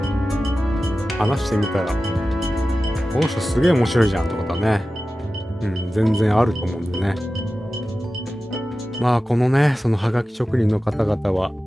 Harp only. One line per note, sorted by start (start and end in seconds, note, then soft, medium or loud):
0.00 1.51 A3 loud
0.00 0.56 B3 medium
0.00 0.36 D4 loud
0.30 0.71 C#4 loud
0.56 0.98 B3 medium
0.71 1.09 C#4 medium
0.98 1.62 B3 medium
1.09 1.36 C#4 loud
1.36 1.77 C#4 medium
1.51 1.89 A3 medium
1.63 2.69 B3 medium
1.78 2.04 C#4 medium
1.89 2.16 A3 medium
2.04 2.42 C#4 loud
2.16 5.49 A3 loud
2.43 2.84 C#4 medium
2.69 3.10 B3 medium
2.84 3.22 C#4 medium
3.11 6.21 B3 medium
3.22 6.12 C#4 loud
3.48 3.75 E4 medium
3.75 4.16 E4 loud
3.90 5.95 B4 medium
4.17 6.78 E4 loud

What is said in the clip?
話してみたら、この人すげえ面白いじゃんってことはね、うん、全然あると思うんでね。まあ、このね、そのハガキ職人の方々は、